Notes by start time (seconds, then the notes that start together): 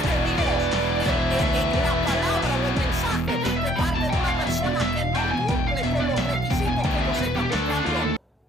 0.04 E1 E2 B2, kick, open hi-hat
0.08 E3
0.38 E1 E2 B2 E3 D5, kick, open hi-hat
0.42 B4
0.72 E1 E2 B2 E3, snare, open hi-hat
1.05 E1 E2 B2 E3 C5 E5, kick, open hi-hat
1.39 D2 E2 B2 E3 E5, kick, open hi-hat
1.45 B4
1.73 E1 E2 B2 E3, kick, open hi-hat
2.07 E1 E2 B2 E3, snare, open hi-hat
2.42 B1 E2 B2 E3, open hi-hat
2.76 E1 E2 B2 E3, kick, open hi-hat
3.11 E2 B2, open hi-hat
3.28 E2 B2 A#4
3.44 E1 E2 B2 B4, snare, open hi-hat
3.56 E5
3.67 G5
3.76 E1 B2 B5, kick, open hi-hat
3.80 E2
3.94 E2 B2 A5
4.10 E1 E2 G5, kick, open hi-hat
4.15 B2 E3
4.28 F5
4.46 E1 E2 B2 E5, open hi-hat
4.63 E2 B2 D5, snare
4.80 E1 E2 B2 E5, snare, open hi-hat
4.98 F5
5.15 E2 B2 E3 G5, open hi-hat
5.31 E2 B2 G#5
5.48 E1 E2 B2 G5, kick, open hi-hat
5.67 F5
5.83 E1 E2 B2 E5, open hi-hat
6.00 E2 B2 D5
6.16 B1 E2 B2 E5, snare, open hi-hat
6.34 F5
6.50 E1 E2 B2 G5, kick, open hi-hat
6.66 E2 B2 G#5
6.82 D2 E2 B2 E3 G5, kick, open hi-hat
7.01 E5
7.16 E1 E2 B2 B4, open hi-hat
7.35 E2 B2 G4, snare
7.50 D2 D3 A3 D4 A4, snare, open hi-hat
7.68 D4
7.84 D#2 D3 A3 D4 F4, open hi-hat
8.01 D3 A3 A4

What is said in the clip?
de Dios eh, eh, la palabra o el mensaje de parte de una persona que no cumple con los requisitos que ellos están buscando.